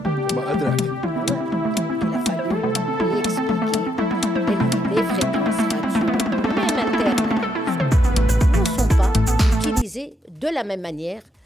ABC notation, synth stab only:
X:1
M:4/4
L:1/16
Q:1/4=122
K:C
V:1 name="Synth stab" clef=bass
z4 z [C,G,C]4- [C,G,C] [C,G,C] z4 z | z4 z [C,G,C]8- [C,G,C]3- | [C,G,C]4- [C,G,C] [C,G,C]4- [C,G,C] [C,G,C] z4 z | z16 |
z4 z [A,,E,A,]4- [A,,E,A,] [A,,E,A,] z4 z |]